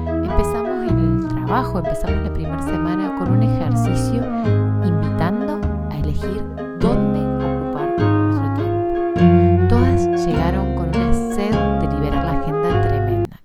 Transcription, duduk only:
0.09 0.32 E4 medium
0.30 0.67 G#4 loud
0.66 0.88 F#4 medium
0.87 1.26 E4 medium
1.25 1.47 D#4 medium
2.48 2.69 C#4 medium
2.67 3.07 D#4 loud
3.06 3.28 C#4 medium
3.27 3.67 C4 medium
3.65 3.88 A#3 medium
3.86 4.25 C4 medium
4.24 4.47 A#3 medium
4.46 6.59 G#3 medium
6.82 7.80 C4 medium
7.79 8.00 F4 medium
8.00 8.39 D#4 loud
8.37 8.62 C#4 medium
8.61 9.18 F4 medium
9.19 9.53 F4 loud
9.57 9.82 F#4 medium
9.80 10.37 F4 loud
11.54 12.53 C#4 medium
12.51 12.72 G#4 medium
12.73 13.13 F#4 medium
13.11 13.25 F4 medium

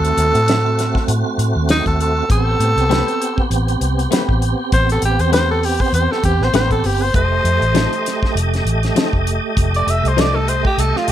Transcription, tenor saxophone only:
0.00 1.06 A4 loud
1.71 1.86 D#4 loud
1.87 1.99 A4 medium
2.01 2.30 A4 medium
2.31 3.48 A4 loud
4.73 4.88 C5 medium
4.92 5.03 A4 medium
5.05 5.22 G4 medium
5.20 5.32 C5 medium
5.33 5.48 C5 loud
5.51 5.67 A4 medium
5.65 5.83 G4 medium
5.81 5.93 C5 medium
5.94 6.13 C5 medium
6.11 6.23 A4 medium
6.25 6.45 G4 medium
6.44 6.55 C5 medium
6.56 6.70 C5 medium
6.72 6.88 A4 medium
6.86 7.04 G4 medium
7.02 7.14 C5 medium
7.16 8.33 C5 medium
9.76 9.92 D5 medium
9.90 10.09 E5 medium
10.08 10.22 C5 medium
10.20 10.37 D5 medium
10.35 10.50 A4 medium
10.49 10.64 C5 medium
10.66 10.81 G4 medium
10.80 10.98 A4 medium
10.97 11.11 F4 medium

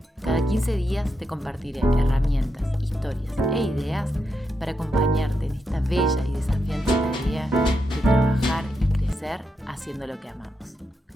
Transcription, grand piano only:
0.25 0.48 B3 soft
0.25 0.49 D4 soft
0.25 0.49 F#4 soft
0.25 0.49 A4 soft
1.82 2.05 B3 soft
1.82 2.05 D4 soft
1.82 2.05 F4 soft
1.82 2.06 G#4 medium
3.38 3.61 C4 soft
3.38 3.61 E4 medium
3.38 3.61 F#4 soft
3.38 3.62 A4 medium
4.93 5.16 C4 soft
4.93 5.16 D#4 soft
4.93 5.16 F#4 soft
4.93 5.17 A#4 medium
5.96 6.09 C4 medium
5.96 6.09 D#4 medium
5.96 6.09 F#4 soft
5.96 6.10 A#4 medium
6.87 7.10 B3 medium
6.87 7.10 E4 medium
6.87 7.10 F4 medium
6.87 7.11 A4 medium
7.52 7.64 B3 medium
7.52 7.65 E4 medium
7.52 7.65 F4 medium
7.52 7.65 A4 medium
8.04 8.27 A#3 medium
8.04 8.27 D4 medium
8.04 8.27 E4 medium
8.04 8.28 A4 medium

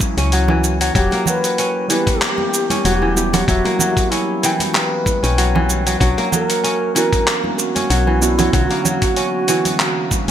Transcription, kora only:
0.00 0.48 E3 medium
0.00 0.32 F#3 medium
0.00 1.12 A#3 medium
0.00 0.17 C#4 medium
0.18 1.58 C#4 medium
0.33 0.80 F#3 medium
0.50 1.00 E3 medium
0.81 0.94 F#3 medium
0.96 1.25 F#3 loud
1.12 2.21 A#3 loud
1.27 2.84 F#3 medium
1.59 2.70 C#4 medium
1.90 3.01 E3 medium
2.22 3.65 A#3 medium
2.70 4.11 C#4 medium
2.85 3.32 F#3 medium
3.02 4.42 E3 medium
3.34 3.47 F#3 medium
3.48 3.79 F#3 loud
3.65 4.74 A#3 loud
3.80 5.37 F#3 medium
4.11 5.22 C#4 medium
4.43 5.54 E3 medium
4.74 6.17 A#3 medium
5.23 6.63 C#4 medium
5.38 5.85 F#3 medium
5.55 6.06 E3 medium
5.86 5.99 F#3 medium
6.00 6.31 F#3 loud
6.18 7.26 A#3 loud
6.32 7.89 F#3 medium
6.64 7.75 C#4 medium
6.95 8.06 E3 medium
7.27 8.70 A#3 medium
7.75 9.16 C#4 medium
7.90 8.38 F#3 medium
8.07 9.47 E3 medium
8.39 8.52 F#3 medium
8.53 8.84 F#3 loud
8.70 9.79 A#3 loud
8.85 10.30 F#3 medium
9.17 10.28 C#4 medium
9.48 10.30 E3 medium
9.80 10.30 A#3 medium

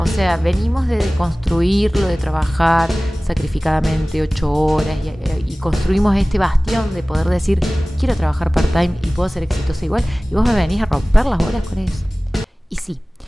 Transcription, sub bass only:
0.06 0.25 D2 medium
0.29 0.49 D2 medium
0.53 0.72 D2 loud
0.76 0.96 D2 medium
1.00 1.20 D2 medium
1.23 1.43 A#1 medium
1.47 1.67 C2 loud
1.71 1.90 C2 medium
1.95 2.14 C2 medium
2.18 2.37 C2 medium
2.42 2.62 C2 medium
2.65 2.85 C2 medium
2.90 3.09 C2 medium
3.13 3.32 E1 medium
3.37 3.56 F1 loud
3.60 3.80 F1 loud
3.84 4.03 F1 medium
4.08 4.27 F1 medium
4.32 4.51 F1 loud
4.55 4.74 F1 medium
4.79 5.03 F1 medium
5.02 5.21 A#1 medium
5.26 5.45 C2 loud
5.50 5.69 C2 medium
5.73 5.92 C2 medium
5.97 6.16 C2 medium
6.21 6.40 C2 loud
6.44 6.63 C2 medium
6.68 6.87 C2 medium
6.91 7.11 C2 medium
7.15 7.34 D2 loud
7.38 7.58 D2 medium
7.62 7.82 D2 medium
7.86 8.05 D2 medium
8.10 8.29 D2 loud
8.33 8.52 D2 medium
8.57 8.76 D2 medium
8.80 9.00 A#1 medium
9.04 9.23 C2 loud
9.28 9.47 C2 medium
9.51 9.70 C2 medium
9.75 9.94 C2 medium
9.98 10.18 C2 loud
10.22 10.41 C2 medium
10.45 10.65 C2 medium
10.69 10.89 E1 medium
10.93 11.12 F1 loud
11.17 11.36 F1 medium
11.40 11.59 F1 loud
11.64 11.83 F1 medium
11.88 12.07 F1 loud
12.10 12.30 F1 medium
12.34 12.44 F1 loud

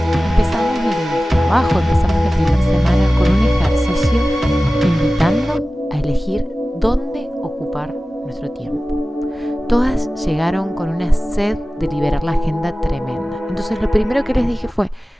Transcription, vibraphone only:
0.00 0.48 E4 medium
0.00 0.49 B4 medium
0.00 0.51 G#5 medium
0.52 1.26 E4 medium
0.52 1.28 B4 medium
0.56 1.28 G#5 loud
1.28 2.42 E4 medium
1.32 2.44 B4 medium
1.36 2.46 G#5 loud
2.45 3.59 D4 medium
2.49 3.61 B4 medium
2.49 3.63 D5 loud
3.63 3.87 D4 medium
3.63 3.88 B4 medium
3.63 3.89 C#5 medium
4.64 5.16 D4 medium
4.64 5.17 B4 medium
4.68 5.18 C#5 medium
5.18 5.42 D4 loud
5.18 5.43 B4 medium
5.18 5.44 D5 loud
5.55 8.65 C#4 medium
5.55 8.67 B4 medium
8.68 11.77 D4 medium
8.72 11.79 A4 medium
8.72 11.81 F#5 medium
11.80 14.71 E4 medium
11.80 14.71 B4 medium
11.88 14.71 G#5 medium

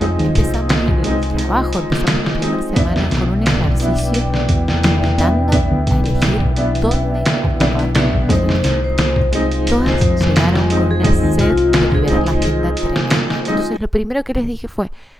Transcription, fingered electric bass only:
0.00 0.16 F1 medium
0.19 0.34 D#2 medium
0.35 1.70 C2 medium
2.77 3.07 E1 loud
3.11 4.46 B1 medium
4.49 5.68 E1 loud
5.71 5.85 D2 medium
5.87 7.22 B1 medium
7.60 8.26 B1 medium
8.29 8.60 F1 loud
8.64 9.98 C2 medium
10.01 11.20 F1 loud
11.23 11.37 D#2 loud
11.39 12.74 C2 loud

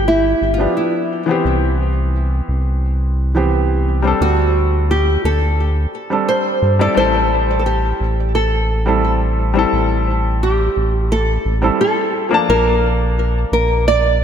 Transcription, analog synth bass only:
0.00 0.35 G1 medium
0.42 0.68 G1 medium
1.45 2.42 C2 medium
2.49 4.14 C2 medium
4.21 5.18 D2 loud
5.24 5.87 D2 medium
6.62 6.88 G2 loud
6.97 7.93 A1 medium
8.00 9.66 A1 loud
9.73 10.69 A1 loud
10.77 11.38 A1 medium
11.45 11.71 A1 loud
12.49 13.45 A#1 loud
13.52 14.24 A#1 loud

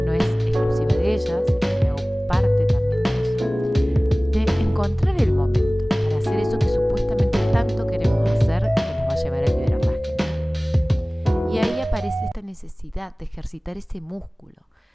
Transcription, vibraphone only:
0.00 0.95 A4 medium
0.93 1.65 B4 medium
1.64 2.36 C#5 medium
2.36 2.87 B4 loud
2.92 3.43 A4 medium
3.42 3.78 G#4 medium
3.78 4.80 A4 medium
5.21 5.57 F#4 medium
5.57 6.66 A4 medium
6.65 7.31 B4 medium
7.36 7.96 C#5 medium
8.01 8.06 C#5 medium
8.08 8.65 D5 loud
8.64 9.15 E5 loud
9.15 9.44 B4 medium
9.44 9.49 D5 medium
9.50 10.52 C5 medium
11.64 11.96 D#5 medium
12.00 12.32 F#5 medium

